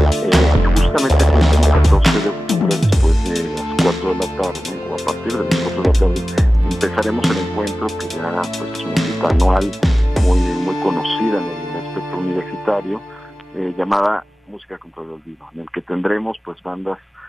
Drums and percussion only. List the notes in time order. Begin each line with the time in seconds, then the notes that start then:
0.12 open hi-hat
0.33 snare, clap, closed hi-hat
0.76 closed hi-hat
0.98 open hi-hat
1.10 closed hi-hat
1.20 closed hi-hat
1.41 snare
1.53 closed hi-hat
1.63 closed hi-hat
1.84 kick, open hi-hat
2.06 snare, clap, closed hi-hat
2.49 closed hi-hat, high tom
2.61 high tom
2.71 open hi-hat
2.83 closed hi-hat, mid tom
2.92 kick, closed hi-hat, crash
3.26 closed hi-hat
3.36 closed hi-hat
3.57 closed hi-hat
3.79 snare, closed hi-hat
4.22 closed hi-hat
4.43 closed hi-hat
4.55 closed hi-hat
4.65 closed hi-hat
4.98 closed hi-hat
5.08 closed hi-hat
5.30 closed hi-hat
5.51 snare, closed hi-hat
5.85 kick
5.95 closed hi-hat
6.16 closed hi-hat
6.28 closed hi-hat
6.38 kick, closed hi-hat
6.71 closed hi-hat
6.81 closed hi-hat
7.03 closed hi-hat
7.24 snare, closed hi-hat
7.67 closed hi-hat
7.89 closed hi-hat
8.00 closed hi-hat
8.10 closed hi-hat
8.44 closed hi-hat
8.53 closed hi-hat
8.75 closed hi-hat
8.97 snare, closed hi-hat
9.30 kick
9.40 closed hi-hat
9.61 closed hi-hat
9.73 closed hi-hat
9.83 kick, snare
10.16 kick, crash